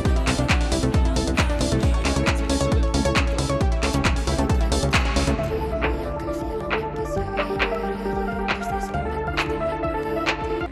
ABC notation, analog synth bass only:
X:1
M:4/4
L:1/16
Q:1/4=135
K:Dm
V:1 name="Analog synth bass" clef=bass
z2 C,, C,, z2 C,, C,, z2 C,, C,, z2 C,, C,, | z2 ^C,, C,, z2 C,, C,, z2 C,, C,, z2 C,, C,, | z2 ^C,, C,, z2 C,, C,, z2 C,, C,, z2 C,, C,, | D,,16 |
G,,,16 | D,,16 |]